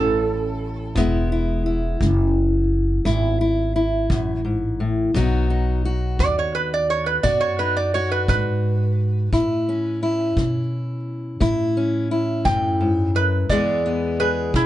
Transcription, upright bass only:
Already playing: A1
0.95 E1
2.01 F#1
3.05 G#1
4.10 A1
5.14 B1
6.19 D#2
7.24 F#2
8.28 G#2
9.33 A2
10.37 B2
11.41 A2
12.45 F#2
13.49 E2
14.54 B1

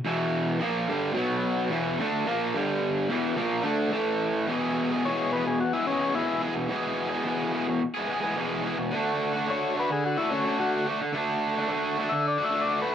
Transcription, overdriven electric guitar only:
0.05 E2 B2 E3
0.60 A#2 F3 A#3
0.88 G2 D3 G3
1.13 B2 F#3 B3
1.70 E2 B2 E3
1.99 D3 A3 D4
2.26 A#2 F3 A#3
2.54 G2 D3 G3
3.09 E2 B2 E3
3.36 A#2 F3 A#3
3.63 D3 A3 D4
3.92 A2 E3 A3
4.47 E2 B2 E3 G#3
4.51 B3 G#4
4.90 G#3 B3 G#4
4.96 E3
5.04 E2 B2 E3
5.08 G#3 B3 G#4
5.32 E3 G#3 B3
5.37 G#4
5.48 muted overdriven electric guitar stroke
5.73 G#3 B3 G#4
5.78 E3
5.87 E3 G#3 B3
5.92 G#4
6.01 G#3 B3 G#4
6.05 E3
6.15 E2 B2 E3 G#3 B3
6.19 G#4
6.41 E3 G#3 B3
6.47 G#4
6.56 muted overdriven electric guitar stroke
6.68 E2 B2 E3 G#3
6.73 B3 G#4
7.09 B3 G#4
7.13 E3 G#3
7.23 E2 B2 E3
7.27 G#3 B3 G#4
7.51 E3 G#3 B3
7.56 G#4
7.67 muted overdriven electric guitar stroke
7.94 B3 G#4
7.98 E3 G#3
8.07 E3 G#3
8.12 B3 G#4
8.21 G#3 B3 G#4
8.26 E3
8.35 E2 B2 E3 G#3 B3
8.40 G#4
8.62 E3 G#3
8.66 B3 G#4
8.78 muted overdriven electric guitar stroke
8.91 D3 A3
8.95 D4 F#4
9.34 D4 F#4
9.39 A3
9.47 D3 A3 D4
9.52 F#4
9.75 D3 A3 D4
9.81 F#4
9.90 muted overdriven electric guitar stroke
10.16 D4 F#4
10.21 A3
10.29 D3 A3 D4
10.35 F#4
10.45 D4 F#4
10.50 A3
10.58 D3 A3 D4
10.63 F#4
10.85 D3 A3 D4
10.89 F#4
11.01 muted overdriven electric guitar stroke
11.13 D3 A3 D4
11.17 F#4
11.55 D4 F#4
11.60 A3
11.68 D3 A3
11.72 D4 F#4
11.98 D3 A3 D4
12.02 F#4
12.12 muted overdriven electric guitar stroke
12.38 D4 F#4
12.43 A3
12.50 D3 A3
12.54 D4 F#4
12.65 D4 F#4
12.71 A3
12.79 D3 A3 D4
12.84 F#4

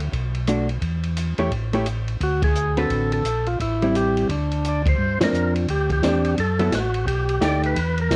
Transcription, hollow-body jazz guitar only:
0.48 A3 D4 F#4
1.39 A3 E4 G4 C#5
1.73 A3 E4 G4 C#5
2.77 D3 C4 F#4 B4
3.82 G3 C4 E4
5.21 F3 C4 D4
6.04 C4 D4
6.59 F#3 B3 E4 A4
7.41 A3 D#4 G4

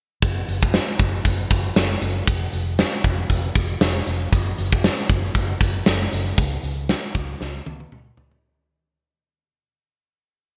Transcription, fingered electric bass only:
0.23 F#1
0.48 F#1
1.00 F#1
1.25 F#1
1.51 F#1
1.76 F#1
2.02 F#1
2.27 F1
2.53 F1
3.04 F1
3.30 F1
3.56 F1
3.81 F1
4.07 F1
4.33 F#1
4.58 F#1
5.10 F#1
5.35 F#1
5.61 F#1
5.87 F#1
6.13 F#1
6.38 C#2
6.63 C#2
7.15 C#2
7.41 C#2
7.66 C#2
7.92 C#2
8.18 C#2

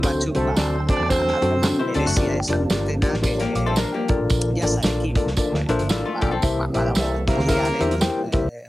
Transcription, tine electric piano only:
0.03 D3 C4 D4 F#4 A4 C5
0.35 C4 D4 F#4 A4 C5
0.57 C4 D4 F#4 A4 D5
0.89 C4 D4 F#4 A4 C5
1.10 C4 D4 F#4 A4 C5
1.42 C4 D4 F#4 A4 C5
1.62 C4 D4 F#4 A4 C5
1.95 C4 D4 F#4 A4 D5
2.16 G2 D4 F4 G4 A#4 D5
2.49 D4 F4 G4 A#4 D5
2.70 D4 F4 G4 A#4 D5
3.02 D4 F4 G4 A#4 D5
3.22 D4 F4 G4 A#4 D5
3.56 F5 D6
3.66 E5 C6
3.77 D5 A#5
3.93 A#4 G5
4.09 A#2 D4 F4 A4 A#4 D5
4.62 D4 F4 A4 A#4 D5
4.84 D4 F4 A4 A#4 D5
5.16 D4 F4 A4 A#4 D5
5.37 D4 F4 A4 A#4 D5
5.69 D4 F4 A4 A#4 C5 E5
5.90 D4 F4 A4 A#4 D5 F5
6.21 D4 F4 A4 A#4 D5 G5
6.43 C3 E4 G4 A#4 C5 E5
6.74 E4 G4 A#4 C5 E5
6.96 E4 G4 A#4 C5 E5
7.27 E4 G4 A#4 C5 E5
7.47 E4 G4 A#4 C5 E5
7.80 E4 G4 A#4 C5 E5
8.00 E4 G4 A#4 C5 G5
8.33 E4 G4 A#4 C5 E5

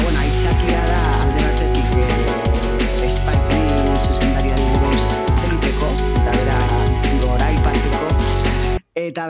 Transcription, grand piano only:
Already playing: G#3 B3 D#4 F#4 G#4
0.50 G#3 B3 D#4 F#4 G#4
0.68 G#3 B3 D#4 F#4 G#4
1.02 G#3 B3 D#4
1.06 F#4 G#4
1.91 G#3 B3 D#4 F#4 G#4
2.09 G#3 B3 D#4 F#4 G#4
2.26 A3 C#4 E4 F#4 G#4
2.42 A3 C#4 E4
2.47 F#4 G#4
3.32 A3 C#4 E4 F#4 G#4
3.50 A3 C#4 E4 F#4 G#4
3.83 A3 C#4 E4
3.88 F#4 G#4
4.73 A3 C#4 E4 F#4 G#4
4.82 A3 C#4 E4 F#4 B4
5.09 A3 C#4 E4 F#4 A4
5.25 G#3 B3 D#4
5.29 F#4 G#4
6.14 G#3 B3 D#4 F#4 G#4
6.32 G#3 B3 D#4 F#4 G#4
6.66 G#3 B3 D#4
6.70 F#4 G#4
7.56 G#3 B3 D#4 F#4 G#4
7.73 G#3 B3 D#4 F#4 G#4
7.91 A3 C#4 E4 F#4 G#4
8.07 A3 C#4 E4
8.11 F#4 G#4

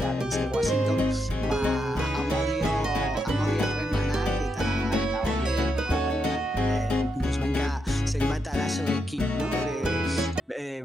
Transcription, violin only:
1.42 A3
1.51 C4
1.98 D#4
2.29 E4
2.62 G#4
2.82 F#4
3.14 E4
3.27 D4
3.61 D4
4.14 B3
4.59 E4
4.90 E4
5.24 A4
5.43 E4
5.77 D#4
5.89 F#4
6.24 F#4
9.38 D#4
9.84 E4
10.16 E4
10.35 F#4

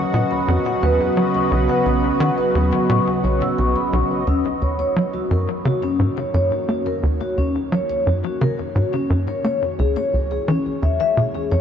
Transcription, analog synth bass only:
0.14 A#2
0.48 F2
0.83 D#2
1.17 F#3
1.51 B1
1.86 B1
2.20 D#3
2.55 D#2
2.89 A#2
3.24 B1
3.58 B1
3.93 B1
4.27 D#2
4.62 D#2
4.96 F#3
5.31 F#2
5.65 C#3
5.99 G#2
6.34 F#2
6.69 A#3
7.03 D#2
7.37 D#2
7.72 F#3
8.07 F#2
8.41 C#3
8.75 G#2
9.10 F#2
9.44 A#3
9.79 C#2
10.13 C#2
10.48 E3
10.82 E2
11.17 B2
11.52 F#2

